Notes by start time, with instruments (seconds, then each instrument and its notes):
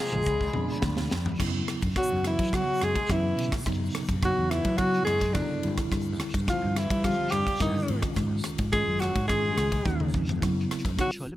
Already playing: tine electric piano C3 F3 A#3 F4, string section D#3 C5 G5 A#5, alto saxophone G#4
0.01 tenor saxophone G#3
0.12 fingered electric bass A#1, mid tom
0.25 fingered electric bass C#2, string section F4 D5 B5, kick
0.41 kick
0.53 fingered electric bass F2, tine electric piano F3 G#3 B3 D4, mid tom
0.82 fingered electric bass D2, kick, snare
0.97 snare
1.11 fingered electric bass F2, snare
1.26 floor tom
1.39 fingered electric bass F#2, tine electric piano C#3 F#3 B3 E4, kick, cross-stick, crash
1.68 cross-stick, ride
1.82 fingered electric bass F#2, kick, ride
1.96 tine electric piano C#3 F#3 B3 F#4, tenor saxophone F#3, alto saxophone F#4, kick, cross-stick, ride
2.12 fingered electric bass F#2
2.24 tenor saxophone E3, alto saxophone E4, cross-stick, ride
2.39 fingered electric bass F#3, kick, ride
2.53 tine electric piano C#3 F#3 B3 F#4, alto saxophone F#4, kick, cross-stick, ride
2.57 tenor saxophone F#3
2.81 fingered electric bass F#2, tenor saxophone G#3, alto saxophone G#4, cross-stick, ride
2.96 kick, ride
3.09 fingered electric bass F#2, tine electric piano C#3 F#3 B3 C#4, tenor saxophone E3, alto saxophone E4, kick, cross-stick, ride
3.37 fingered electric bass B2, ride
3.52 kick, cross-stick, ride
3.66 fingered electric bass F#2, tine electric piano C#3 F#3 B3 D#4, kick, cross-stick, ride
3.95 cross-stick, ride
4.09 fingered electric bass F#2, kick, ride
4.23 tine electric piano C#3 F#3 B3 D#4, tenor saxophone F#3, alto saxophone F#4, kick, cross-stick, ride
4.38 fingered electric bass E2
4.50 tenor saxophone E3, alto saxophone E4, cross-stick, ride
4.65 fingered electric bass F#3, kick, ride
4.77 tine electric piano C#3 F#3 B3 E4, tenor saxophone F#3, alto saxophone F#4, kick, cross-stick, ride
5.04 fingered electric bass F#2, tenor saxophone G#3, alto saxophone G#4, cross-stick, ride
5.21 kick, ride
5.34 tine electric piano C#3 F#3 B3 E4, tenor saxophone D3, fingered electric bass F#3, alto saxophone D4, kick, cross-stick, ride
5.63 fingered electric bass G2, tine electric piano D3 G3 C4 E4, ride
5.78 kick, cross-stick, ride
5.92 fingered electric bass G2, kick, cross-stick, ride
6.20 cross-stick, ride
6.34 fingered electric bass G2, kick, ride
6.47 tine electric piano D3 G3 C4 E4, tenor saxophone F3, alto saxophone F4, kick, cross-stick, ride
6.64 fingered electric bass G2
6.76 tenor saxophone E3, alto saxophone E4, cross-stick, ride
6.90 fingered electric bass G3, kick, ride
7.03 tine electric piano D3 G3 C4 G4, tenor saxophone F3, alto saxophone F4, kick, cross-stick, ride
7.31 fingered electric bass G2, tenor saxophone G3, alto saxophone G4, cross-stick, ride
7.47 kick, ride
7.60 fingered electric bass G2, tine electric piano D3 G3 C4 E4, tenor saxophone D#3, alto saxophone D#4, kick, cross-stick, ride
7.88 fingered electric bass G#2, tine electric piano D#3 G#3 C#4 F4, ride
8.02 kick, cross-stick, ride
8.16 fingered electric bass G#2, kick, cross-stick, ride
8.44 cross-stick, ride
8.58 fingered electric bass G#2, kick, ride
8.72 tine electric piano D#3 G#3 C#4 F4, tenor saxophone G#3, alto saxophone G#4, kick, cross-stick, ride
8.87 fingered electric bass F#2
9.00 tenor saxophone F#3, alto saxophone F#4, cross-stick, ride
9.16 fingered electric bass G#2, kick, ride
9.28 tine electric piano D#3 G#3 C#4 F4, tenor saxophone G#3, alto saxophone G#4, kick, cross-stick, ride
9.57 fingered electric bass C#2, cross-stick, ride
9.72 kick, ride
9.85 fingered electric bass D#2, tine electric piano D#3 G#3 C#4 D#4, kick, high tom
10.00 mid tom
10.14 fingered electric bass F2, kick
10.29 floor tom
10.41 fingered electric bass F#2, tine electric piano C#3 F#3 B3 E4, kick, cross-stick, ride
10.71 cross-stick, ride
10.85 fingered electric bass F#2, kick, ride
10.97 tine electric piano C#3 F#3 B3 D#4, tenor saxophone F#3, alto saxophone F#4, kick, cross-stick, ride